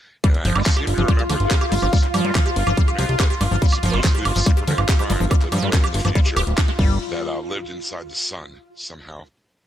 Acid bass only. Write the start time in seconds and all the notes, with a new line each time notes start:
0.24 G3
0.45 F3
0.56 G#3
0.66 F3
0.77 G4
0.98 F3
1.08 G3
1.19 G4
1.29 F3
1.51 G4
1.61 G4
1.72 G3
1.82 F3
1.93 G3
2.14 F3
2.25 G#3
2.35 F3
2.46 G4
2.67 F3
2.77 G3
2.88 G4
2.98 F3
3.20 G4
3.30 G4
3.41 G3
3.51 F3
3.62 G3
3.83 F3
3.94 G#3
4.04 F3
4.15 G4
4.36 F3
4.46 G3
4.57 G4
4.68 F3
4.89 G4
4.99 G4
5.10 G3
5.20 F3
5.31 G3
5.52 F3
5.63 G#3
5.73 F3
5.84 G4
6.05 F3
6.15 G3
6.26 G4
6.37 G4
6.58 D4
6.68 G#3
6.79 G3